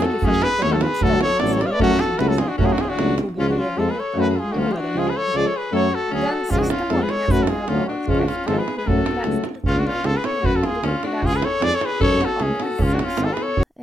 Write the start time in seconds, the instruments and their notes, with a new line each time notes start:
0.02 alto saxophone F#4, trumpet A4, davul high
0.13 davul high
0.22 tuba F#2, trombone F#3, euphonium A3, alto saxophone C#4, trumpet G#4, davul low
0.42 alto saxophone G#4, trumpet B4, davul high
0.52 davul high
0.62 tuba D#2, trombone F#3, euphonium A3, alto saxophone A4, trumpet C#5, davul high
0.72 alto saxophone F#4, trumpet A4, davul high
0.81 alto saxophone G#4, trumpet B4, davul high
1.01 tuba D2, trombone F#3, euphonium A3, alto saxophone F#4, trumpet A4, davul low
1.21 alto saxophone A4, trumpet C#5, davul high
1.32 davul high
1.39 tuba A1, trombone F#3, euphonium A3, alto saxophone A4, trumpet D5, davul high
1.51 trumpet C#5, davul high
1.55 alto saxophone A4
1.61 alto saxophone B4, trumpet D5, davul high
1.66 alto saxophone C#5, trumpet F5
1.71 alto saxophone B4, trumpet D5
1.79 tuba F#2, trombone F#3, euphonium A3, alto saxophone C#4, trumpet F#4, davul low
1.99 alto saxophone F#4, trumpet A4, davul high
2.10 davul high
2.19 tuba C#2, trombone F#3, euphonium A3, alto saxophone F#4, trumpet B4, davul high
2.29 alto saxophone F#4, trumpet A4, davul high
2.38 alto saxophone F4, trumpet G#4, davul high
2.48 alto saxophone D4, trumpet F#4
2.58 tuba F#2, trombone F#3, euphonium A3, alto saxophone C#4, trumpet F#4, davul low
2.66 alto saxophone F4, trumpet G#4, davul high
2.72 alto saxophone D4, trumpet F#4
2.78 alto saxophone F4, trumpet G#4, davul high
2.89 alto saxophone D4, trumpet F#4, davul high
2.97 tuba C#2, trombone F#3, euphonium A3, davul high
3.08 davul high
3.18 davul high
3.29 davul high
3.36 tuba C#2, trombone F3, euphonium G#3, alto saxophone C#4, trumpet F4
3.50 alto saxophone D4, trumpet F#4
3.59 alto saxophone C#4, trumpet F4
3.75 tuba F2, trombone F3, euphonium G#3, trumpet A4
3.80 alto saxophone F4
3.89 alto saxophone G#4, trumpet B4
3.98 alto saxophone A4, trumpet C#5
4.16 tuba F#2, trombone F#3, euphonium A3, alto saxophone F#4
4.20 trumpet B4
4.29 alto saxophone F#4 G#4, trumpet B4
4.34 alto saxophone F4 F#4, trumpet A4
4.40 trumpet G#4
4.52 tuba D2, trombone F#3, euphonium A3, alto saxophone D4, trumpet F#4
4.58 alto saxophone C#4, trumpet F4
4.72 alto saxophone F4, trumpet G#4
4.77 alto saxophone D4, trumpet F#4
4.94 tuba C#2, trombone F3, euphonium G#3, trumpet G#4
4.99 alto saxophone F4
5.07 alto saxophone G#4, trumpet B4
5.17 alto saxophone A4, trumpet C#5
5.33 tuba C#2, trombone F3, euphonium G#3, trumpet D5
5.38 alto saxophone G#4
5.46 alto saxophone A4, trumpet C#5
5.55 alto saxophone G#4, trumpet B4
5.72 tuba F#2, trombone F#3, euphonium A3, alto saxophone A4, trumpet C#5
5.91 alto saxophone F#4, trumpet A4
6.10 tuba D2, trombone F#3, euphonium A3, alto saxophone C#4
6.14 trumpet G#4
6.30 alto saxophone F#4, trumpet A4
6.50 tuba C#2, trombone F3, euphonium G#3, alto saxophone C#4, trumpet F4, davul low
6.57 alto saxophone F4, trumpet G#4
6.62 alto saxophone D4, trumpet F#4, davul high
6.70 alto saxophone C#4, trumpet F4, davul high
6.82 davul high
6.90 tuba F2, trombone F3, euphonium G#3, alto saxophone F4, trumpet A4, davul high
7.02 alto saxophone G#4, trumpet B4
7.09 alto saxophone A4, trumpet C#5, davul high
7.28 tuba F#2, trombone F#3, euphonium A3, alto saxophone F#4, trumpet B4, davul low
7.40 alto saxophone F#4, trumpet A4, davul high
7.47 alto saxophone F4, trumpet G#4, davul high
7.59 davul high
7.68 tuba D2, trombone F#3, euphonium A3, alto saxophone C#4, trumpet F4, davul high
7.86 alto saxophone D4, trumpet F#4
8.07 tuba C#2, trombone F3, euphonium G#3, alto saxophone C#4, trumpet F4, davul low
8.19 alto saxophone D4, trumpet F#4, davul high
8.27 alto saxophone C#4, trumpet F4, davul high
8.46 tuba G#1, trombone F3, euphonium G#3, alto saxophone F4, trumpet A4, davul high
8.58 alto saxophone G#4, trumpet B4
8.68 davul high
8.77 alto saxophone G#4, trumpet B4
8.86 tuba F#2, trombone F#3, euphonium A3, alto saxophone F#4, trumpet A4, davul low
8.98 davul high
9.06 davul high
9.17 davul high
9.24 tuba C#2, trombone F#3, euphonium A3, davul high
9.35 davul high
9.44 davul high
9.54 davul high
9.64 tuba C#2, alto saxophone C#4, trumpet F4, davul low
9.77 alto saxophone D4, trumpet F#4
9.87 alto saxophone C#4, trumpet F4
9.96 davul high
10.04 tuba C#2, alto saxophone F4, trumpet A4, davul high
10.15 alto saxophone G#4, trumpet B4
10.24 alto saxophone A4, trumpet C#5, davul high
10.42 tuba F#2, alto saxophone F#4, trumpet B4, davul low
10.54 alto saxophone F#4, trumpet A4, davul high
10.63 alto saxophone F4, trumpet G#4, davul high
10.74 davul high
10.83 tuba D2, alto saxophone C#4, trumpet F4, davul high
11.03 alto saxophone D4, trumpet F#4, davul high
11.22 tuba C#2, alto saxophone F4, davul low
11.26 trumpet G#4
11.33 alto saxophone G#4, trumpet B4, davul high
11.42 alto saxophone A4, trumpet C#5, davul high
11.61 tuba F2, alto saxophone G#4, trumpet D5, davul high
11.75 alto saxophone A4, trumpet C#5
11.81 alto saxophone G#4, davul high
11.86 trumpet B4
12.01 tuba F#2, alto saxophone A4, trumpet C#5, davul low
12.12 davul high
12.21 alto saxophone F#4, davul high
12.25 trumpet A4
12.31 davul high
12.40 tuba C#2, alto saxophone C#4, trumpet G#4, davul high
12.50 davul high
12.60 alto saxophone F#4, trumpet A4, davul high
12.71 davul high
12.79 tuba C#2, alto saxophone C#4, trumpet F4, davul low
12.90 alto saxophone D4, trumpet F#4, davul high
12.99 alto saxophone C#4, davul high
13.05 trumpet F4
13.09 davul high
13.17 tuba G#1, davul high
13.22 alto saxophone F4, trumpet A4
13.32 alto saxophone G#4, trumpet B4
13.37 davul high
13.42 alto saxophone A4, trumpet C#5
13.57 tuba F#2, alto saxophone F#4, davul low